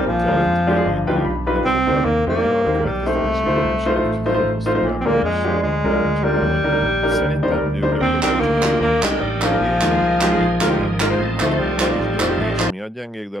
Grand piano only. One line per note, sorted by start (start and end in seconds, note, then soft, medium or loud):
0.05 0.63 A#2 medium
0.27 0.34 G#3 medium
0.27 0.34 D4 medium
0.27 0.34 F4 medium
0.27 0.34 A#4 medium
0.36 0.50 G#3 medium
0.36 0.50 D4 medium
0.36 0.50 F4 medium
0.36 0.50 G#4 medium
0.67 0.73 G#3 medium
0.67 0.74 D4 medium
0.67 0.74 F4 medium
0.67 0.74 G4 medium
0.67 0.84 D5 medium
0.76 0.85 G#3 medium
0.76 0.85 D4 medium
0.76 0.85 F4 medium
0.76 0.85 G#4 medium
0.85 1.43 G2 medium
0.85 1.06 D#5 medium
1.07 1.13 G3 medium
1.07 1.14 D#4 medium
1.07 1.14 F4 medium
1.07 1.14 B4 medium
1.07 1.24 G5 medium
1.16 1.29 G3 medium
1.16 1.29 D#4 medium
1.16 1.29 F4 medium
1.16 1.29 G4 medium
1.25 1.45 B5 medium
1.46 1.53 G3 medium
1.46 1.53 D#4 medium
1.46 1.53 F4 medium
1.46 1.53 B4 medium
1.46 1.64 B5 medium
1.56 1.65 G3 medium
1.56 1.65 D#4 medium
1.56 1.65 F4 medium
1.56 1.65 B4 medium
1.65 2.23 C3 medium
1.87 1.93 A#3 medium
1.87 1.93 D#4 medium
1.87 1.93 G4 medium
1.87 1.93 C5 medium
1.96 2.09 A#3 medium
1.96 2.09 D#4 medium
1.96 2.09 G4 medium
1.96 2.09 D5 medium
2.27 2.33 A#3 medium
2.27 2.33 D#4 medium
2.27 2.33 G4 medium
2.27 2.33 C5 medium
2.35 2.49 A#3 medium
2.35 2.49 D#4 medium
2.35 2.49 G4 medium
2.35 2.49 D5 medium
2.66 2.72 A#3 medium
2.66 2.73 D#4 medium
2.66 2.73 G4 medium
2.66 2.73 C5 medium
2.74 2.88 A#3 medium
2.74 2.88 D#4 medium
2.74 2.88 G4 medium
2.74 2.89 A#4 medium
3.06 3.12 A#3 medium
3.06 3.12 D#4 medium
3.06 3.12 G4 medium
3.06 3.12 C5 medium
3.15 3.24 A#3 medium
3.15 3.24 D#4 medium
3.15 3.24 G4 medium
3.15 3.24 C5 medium
3.24 3.82 C3 medium
3.46 3.52 A3 medium
3.46 3.52 D#4 medium
3.46 3.52 F4 medium
3.46 3.52 C5 medium
3.55 3.68 A3 medium
3.55 3.68 D#4 medium
3.55 3.68 F4 medium
3.55 3.69 C5 medium
3.86 3.92 A3 medium
3.86 3.92 D#4 medium
3.86 3.92 F4 medium
3.86 3.92 C5 medium
3.95 4.08 A3 medium
3.95 4.08 D#4 medium
3.95 4.08 F4 medium
3.95 4.09 C5 medium
4.26 4.32 A3 medium
4.26 4.32 D#4 medium
4.26 4.32 F4 medium
4.26 4.32 C5 medium
4.34 4.48 A3 medium
4.34 4.48 D#4 medium
4.34 4.48 F4 medium
4.34 4.48 C5 medium
4.66 4.72 A3 medium
4.66 4.72 D#4 medium
4.66 4.72 F4 medium
4.66 4.72 C5 medium
4.75 4.83 A3 medium
4.75 4.83 D#4 medium
4.75 4.83 F4 medium
4.75 4.83 C5 medium
4.84 5.41 A#2 medium
5.05 5.11 G#3 medium
5.05 5.11 D4 medium
5.05 5.11 F4 medium
5.05 5.12 A#4 medium
5.14 5.27 G#3 medium
5.14 5.27 D4 medium
5.14 5.27 F4 medium
5.14 5.27 A#4 medium
5.44 5.51 G#3 medium
5.44 5.51 D4 medium
5.44 5.51 F4 medium
5.44 5.51 G4 medium
5.53 5.67 G#3 medium
5.53 5.67 D4 medium
5.53 5.67 F4 medium
5.53 5.67 G#4 medium
5.84 5.90 G#3 medium
5.84 5.91 D4 medium
5.84 5.91 F4 medium
5.84 5.91 A#4 medium
5.93 6.06 G#3 medium
5.93 6.06 D4 medium
5.93 6.06 F4 medium
5.93 6.07 A#4 medium
6.23 6.30 G#3 medium
6.23 6.30 D4 medium
6.23 6.30 F4 medium
6.23 6.30 A#4 medium
6.33 6.42 G#3 medium
6.33 6.42 D4 medium
6.33 6.42 F4 medium
6.33 6.42 A#4 medium
6.42 7.00 D#3 medium
6.64 6.70 G3 medium
6.64 6.70 D4 medium
6.64 6.70 D#4 medium
6.64 6.70 A#4 medium
6.72 6.86 G3 medium
6.72 6.86 D4 medium
6.72 6.86 D#4 medium
6.72 6.86 A#4 medium
7.03 7.10 G3 medium
7.03 7.10 D4 medium
7.03 7.10 D#4 medium
7.03 7.10 A#4 medium
7.12 7.25 G3 medium
7.12 7.25 D4 medium
7.12 7.25 D#4 medium
7.12 7.25 A#4 medium
7.43 7.49 G3 medium
7.43 7.49 D4 medium
7.43 7.49 D#4 medium
7.43 7.49 C5 medium
7.51 7.65 G3 medium
7.51 7.65 D4 medium
7.51 7.65 D#4 medium
7.51 7.65 A#4 medium
7.82 7.89 G3 medium
7.82 7.89 D4 medium
7.82 7.89 D#4 medium
7.82 7.89 C5 medium
7.91 8.05 G3 medium
7.91 8.05 D4 medium
7.91 8.05 D#4 medium
7.91 8.05 A#4 medium
8.01 8.58 D#3 medium
8.22 8.29 G3 medium
8.22 8.29 D4 medium
8.22 8.29 D#4 medium
8.22 8.29 A#4 medium
8.32 8.45 G3 medium
8.32 8.45 D4 medium
8.32 8.45 D#4 medium
8.32 8.45 F4 medium
8.63 8.69 G3 medium
8.63 8.69 D4 medium
8.63 8.69 D#4 medium
8.63 8.69 F4 medium
8.72 8.85 G3 medium
8.72 8.85 D4 medium
8.72 8.85 D#4 medium
8.72 8.85 F4 medium
9.03 9.09 G3 medium
9.03 9.09 D4 medium
9.03 9.09 D#4 medium
9.03 9.09 G4 medium
9.11 9.24 G3 medium
9.11 9.24 D4 medium
9.11 9.24 D#4 medium
9.11 9.24 A#4 medium
9.42 9.48 G3 medium
9.42 9.48 D4 medium
9.42 9.48 D#4 medium
9.42 9.48 A#4 medium
9.51 9.60 G3 medium
9.51 9.60 D4 medium
9.51 9.60 D#4 medium
9.51 9.60 A#4 medium
9.61 10.18 A#2 medium
9.82 9.88 G#3 medium
9.82 9.88 D#4 medium
9.82 9.88 F4 medium
9.82 9.88 A#4 medium
9.91 10.04 G#3 medium
9.91 10.04 D#4 medium
9.91 10.04 F4 medium
9.91 10.04 G#4 medium
10.21 10.27 G#3 medium
10.21 10.27 D#4 medium
10.21 10.27 F4 medium
10.21 10.28 G4 loud
10.30 10.43 G#3 medium
10.30 10.43 D#4 medium
10.30 10.43 F4 medium
10.30 10.43 G#4 medium
10.61 10.67 G#3 medium
10.61 10.67 D#4 medium
10.61 10.67 F4 medium
10.61 10.67 A#4 medium
10.70 10.83 G#3 medium
10.70 10.83 D#4 medium
10.70 10.83 F4 medium
10.70 10.83 G4 medium
11.00 11.07 G#3 medium
11.00 11.07 D#4 medium
11.00 11.07 F4 medium
11.00 11.07 A#4 medium
11.10 11.18 G#3 medium
11.10 11.19 D#4 medium
11.10 11.19 F4 medium
11.10 11.19 C5 medium
11.19 11.76 A2 medium
11.40 11.46 A3 medium
11.40 11.47 D#4 medium
11.40 11.47 F4 medium
11.40 11.47 C5 medium
11.50 11.63 A3 medium
11.50 11.63 D#4 medium
11.50 11.63 F4 medium
11.50 11.63 C5 medium
11.80 11.86 A3 medium
11.80 11.86 D#4 medium
11.80 11.86 F4 medium
11.80 11.86 C5 medium
11.89 12.02 A3 medium
11.89 12.02 D#4 medium
11.89 12.02 F4 medium
11.89 12.02 D5 medium
12.19 12.26 A3 medium
12.19 12.26 D#4 medium
12.19 12.26 F4 medium
12.19 12.26 C5 medium
12.29 12.42 A3 medium
12.29 12.42 D#4 medium
12.29 12.42 F4 medium
12.29 12.42 G4 medium
12.59 12.65 A3 medium
12.59 12.65 D#4 medium
12.59 12.65 F4 medium
12.59 12.66 C5 medium